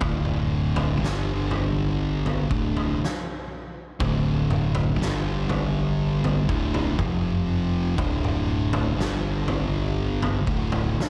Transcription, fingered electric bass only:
0.02 0.97 D1 medium
1.01 2.46 G1 loud
2.51 2.97 D1 medium
4.01 4.96 D1 medium
4.99 6.45 G1 loud
6.49 6.95 D1 loud
6.99 7.95 F1 medium
7.98 8.94 D1 medium
8.98 10.44 G1 loud
10.48 10.94 D1 medium

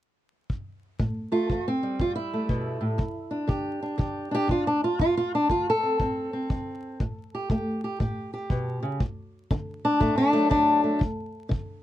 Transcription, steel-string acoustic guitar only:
0.99 1.46 A2 medium
1.32 1.49 A3 soft
1.32 1.66 F4 medium
1.51 1.96 E3 soft
1.51 1.67 A3 soft
1.68 2.00 C4 medium
1.83 2.98 G3 soft
2.00 2.46 E2 medium
2.00 2.15 F4 medium
2.16 3.48 E4 medium
2.34 3.00 A3 soft
2.49 2.80 B2 medium
2.81 2.98 A2 medium
2.98 3.45 G2 medium
3.31 3.82 D4 soft
3.48 3.95 D3 medium
3.48 3.97 G4 soft
3.83 4.30 D4 soft
3.98 4.45 D3 medium
3.98 4.32 G4 soft
4.31 4.66 D4 soft
4.31 4.50 G4 loud
4.47 4.95 D3 medium
4.47 4.67 F4 medium
4.67 4.83 D4 medium
4.84 5.00 F4 medium
4.99 5.46 D2 medium
4.99 5.16 F4 medium
5.17 5.33 F4 medium
5.35 5.50 D4 medium
5.49 5.96 D3 medium
5.49 5.67 F4 medium
5.70 7.34 A4 medium
5.83 6.00 C4 soft
6.00 6.47 A2 medium
6.00 6.32 C4 soft
6.33 6.98 C4 soft
6.51 6.97 D3 medium
7.01 7.47 A2 medium
7.35 7.50 G4 soft
7.51 7.97 A3 medium
7.51 7.83 G4 soft
7.84 8.00 G4 soft
8.00 8.47 A2 medium
8.00 8.32 G4 soft
8.34 8.99 G4 soft
8.51 8.82 B2 medium
8.83 9.00 C#3 medium
9.00 9.47 D2 medium
9.51 9.98 D3 medium
9.85 10.16 D4 medium
10.00 10.47 A2 medium
10.00 10.32 A3 medium
10.18 10.50 D4 medium
10.33 11.01 F#3 soft
10.33 10.83 A3 medium
10.50 10.97 D3 medium
10.50 11.01 D4 medium
10.84 11.01 A3 soft
10.99 11.47 G2 medium
11.49 11.82 D3 medium

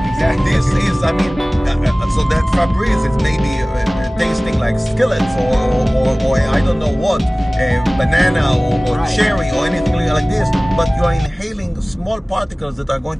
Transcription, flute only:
0.00 0.33 A5 loud
0.37 0.51 C6 loud
0.52 1.48 D6 loud
1.88 2.90 C6 loud
2.88 3.23 B5 loud
3.21 4.20 A5 medium
5.20 5.53 G5 loud
5.52 5.88 F#5 loud
5.86 6.53 E5 medium
7.21 7.73 F#5 loud
7.72 7.88 A5 loud
7.87 8.23 G5 loud
8.21 9.54 F#5 loud
9.89 10.42 F#5 loud
10.40 10.87 A5 loud
10.88 11.23 G5 loud
11.22 11.26 F#5 medium

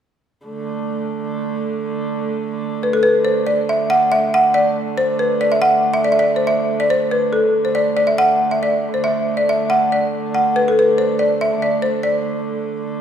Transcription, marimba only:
2.83 2.94 B4 medium
2.93 3.05 A4 medium
3.03 3.26 B4 medium
3.25 3.48 C5 medium
3.47 3.69 D5 medium
3.69 3.91 E5 medium
3.90 4.10 F#5 medium
4.12 4.34 E5 medium
4.34 4.54 F#5 medium
4.54 4.94 D5 medium
4.98 5.20 C5 medium
5.19 5.41 B4 medium
5.41 5.52 D5 medium
5.52 5.63 E5 medium
5.62 5.92 F#5 medium
5.94 6.05 E5 medium
6.04 6.11 D5 medium
6.12 6.19 E5 medium
6.19 6.36 D5 medium
6.36 6.47 C5 medium
6.47 6.80 E5 medium
6.80 6.90 D5 medium
6.90 7.10 C5 medium
7.11 7.32 B4 medium
7.33 7.66 A4 medium
7.65 7.70 C5 medium
7.75 7.95 D5 medium
7.97 8.08 D5 medium
8.07 8.19 E5 medium
8.18 8.52 F#5 medium
8.51 8.61 E5 medium
8.63 8.95 D5 medium
8.94 8.99 C5 medium
9.04 9.34 E5 medium
9.37 9.48 D5 medium
9.49 9.68 E5 medium
9.70 9.91 F#5 medium
9.92 10.35 D5 medium
10.35 10.56 F#5 medium
10.56 10.66 B4 medium
10.68 10.77 A4 medium
10.79 10.99 B4 medium
10.98 11.17 C5 medium
11.19 11.41 D5 medium
11.41 11.62 E5 medium
11.62 11.81 D5 medium
11.82 12.02 C5 medium
12.03 13.01 D5 medium

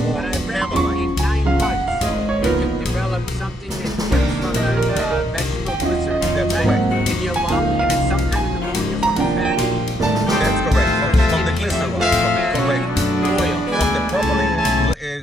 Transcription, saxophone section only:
2.00 2.43 F#3 loud
2.00 2.43 C#4 medium
2.00 2.43 F4 loud
2.00 2.43 G#4 loud
2.43 2.83 F3 medium
2.43 2.83 D#4 medium
2.43 2.84 A#4 loud
2.84 3.49 F3 loud
2.84 3.50 B3 medium
2.84 3.49 D#4 medium
2.84 3.49 G#4 loud
4.10 4.51 D#3 loud
4.10 4.52 C4 medium
4.10 4.52 D4 medium
4.10 4.52 A#4 loud
4.54 5.18 D#3 medium
4.54 5.18 C4 medium
4.54 5.18 D4 medium
4.54 5.18 A#4 loud
6.20 6.40 D#3 loud
6.20 6.40 F#3 medium
6.20 6.40 C#4 medium
6.20 6.40 F4 loud
6.90 7.44 D#3 loud
6.90 7.45 G#3 loud
6.90 7.44 C4 loud
6.90 7.44 F#4 loud
8.61 8.71 D#3 loud
8.61 8.71 A#3 loud
8.61 8.70 C#4 loud
8.61 8.70 F4 loud
9.56 10.00 D#3 medium
9.56 10.00 A#3 medium
9.56 10.00 D4 medium
9.56 9.99 F4 loud
10.26 10.37 D#3 loud
10.26 10.37 A3 medium
10.26 10.37 D4 loud
10.26 10.37 G4 loud
12.52 12.72 F#3 loud
12.52 12.71 B3 medium
12.52 12.72 D4 medium
12.52 12.72 A4 loud
13.22 13.33 E3 loud
13.22 13.32 B3 loud
13.22 13.32 D4 loud
13.22 13.32 G#4 loud
13.65 13.76 E3 medium
13.65 13.76 B3 medium
13.65 13.75 D4 medium
13.65 13.76 B4 loud

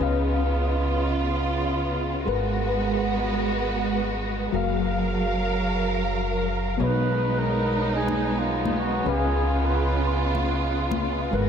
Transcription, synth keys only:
0.00 2.23 C#4 medium
0.00 2.24 G#4 medium
0.00 2.24 B4 medium
0.00 2.25 D#5 medium
0.00 2.25 F5 medium
2.25 4.50 G#3 medium
2.25 4.50 G#4 medium
2.25 4.51 A#4 medium
2.25 4.51 B4 medium
2.25 4.52 F#5 medium
4.52 6.76 F#3 medium
4.52 6.77 F#4 medium
4.52 6.77 G#4 medium
4.52 6.78 A#4 medium
4.52 6.78 F5 medium
6.77 9.03 F#3 medium
6.77 9.02 B3 medium
6.77 9.03 G#4 medium
6.77 9.04 C#5 medium
6.82 9.04 D#5 medium
9.05 11.29 C#4 medium
9.05 11.30 G#4 medium
9.05 11.30 B4 medium
9.05 11.30 D#5 medium
9.09 11.31 F5 medium
11.31 11.49 G#3 medium
11.31 11.49 G#4 medium
11.31 11.49 A#4 medium
11.31 11.49 B4 medium
11.31 11.49 F#5 medium

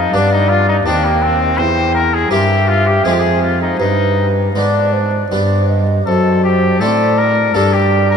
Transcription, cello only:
0.00 0.12 F2 medium
0.13 0.84 G2 medium
0.85 1.59 D#2 medium
1.58 2.31 E2 medium
2.31 3.04 G2 medium
3.05 3.79 F2 medium
3.80 4.54 G2 medium
4.55 5.29 G#2 soft
5.30 6.05 G2 medium
6.07 6.82 F#2 medium
6.80 7.54 A2 medium
7.55 8.17 G2 medium

